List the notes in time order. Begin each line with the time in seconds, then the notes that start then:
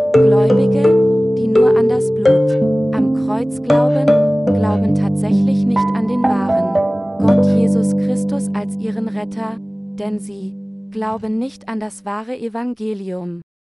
Already playing: D3 A3 F#4 A4 D5
0.14 C3 A4
0.50 G3 B4
0.84 E4 A4
1.56 G4 A4
2.25 D3 C5
2.61 A3
2.97 C4
3.69 D3 D5
4.08 A3 D5
4.47 G2 B4
4.88 D3
5.31 G3
5.76 B5
6.24 B3 G5
6.49 E5
6.75 D5
7.19 G2 D3
7.27 G3 B3 D5
7.34 D4 B4